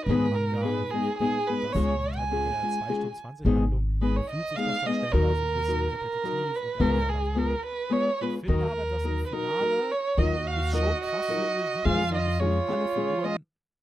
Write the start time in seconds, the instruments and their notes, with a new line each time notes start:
0.06 upright bass G#2, nylon-string guitar G#2 D#3 G#3, violin B4
0.10 nylon-string guitar B3 D#4 G#4
0.35 violin A#4
0.62 nylon-string guitar G#3 B3 D#4 G#4, violin B4
0.91 nylon-string guitar G#3 B3 D#4 G#4, violin G#4
1.18 nylon-string guitar G#3 B3 D#4 G#4, violin G#4
1.47 nylon-string guitar G#3 B3 D#4 G#4, violin B4
1.73 upright bass C#2, nylon-string guitar C#3 G#3 C#4 F4 G#4, violin C#5
2.16 violin G#5
2.31 nylon-string guitar G#3 C#4 F4 G#4
2.63 nylon-string guitar G#3 C#4 F4 G#4
2.89 nylon-string guitar G#3 C#4 F4 G#4
3.45 upright bass G#1, nylon-string guitar G#2 D#3 G#3 B3 D#4 G#4
4.01 nylon-string guitar G#3 B3 D#4 G#4, violin B4
4.16 violin C#5
4.30 violin D#5
4.56 nylon-string guitar G#3 B3 D#4 G#4, violin F5
4.85 nylon-string guitar G#3 B3 D#4 G#4, violin D#5
5.12 upright bass D#2, nylon-string guitar D#3 F#3 D#4 F#4 A#4, violin A#4
5.68 nylon-string guitar F#3 D#4 F#4 A#4
5.98 violin A#4
6.23 nylon-string guitar F#3 D#4 F#4 A#4
6.55 violin B4
6.80 upright bass C#2, nylon-string guitar C#3 G#3 B3 F4 B4, violin A#4
7.09 violin G#4
7.35 nylon-string guitar G#3 B3 F4 B4, violin A#4
7.65 violin B4
7.90 nylon-string guitar G#3 B3 F4 B4, violin C#5
8.21 nylon-string guitar G#3 B3 F4 B4, violin B4
8.48 upright bass D#2, nylon-string guitar D#3 F#3 D#4 F#4 A#4, violin A#4
9.03 nylon-string guitar F#3 D#4 F#4 A#4
9.26 violin B4
9.32 nylon-string guitar F#3 D#4 F#4 A#4, violin A#4
9.60 nylon-string guitar F#3 D#4 F#4 A#4
9.92 violin C#5
10.17 upright bass D#2, nylon-string guitar D#3 F#3 D#4 F4 A#4, trumpet F#4, violin D#5
10.47 violin F5
10.72 nylon-string guitar F#3 D#4 F4 A#4, violin D#5
11.04 violin D#5
11.28 nylon-string guitar F#3 D#4 F4 A#4
11.84 upright bass F2, nylon-string guitar F3 G#3 C#4 F4 G#4, trumpet F4, violin F5
12.15 violin D#5
12.39 nylon-string guitar G#3 C#4 F4 G#4, trumpet F4, violin C#5
12.68 nylon-string guitar G#3 C#4 F4 G#4
12.95 nylon-string guitar G#3 C#4 F4 G#4
13.23 nylon-string guitar G#3 C#4 F4 G#4, violin D#5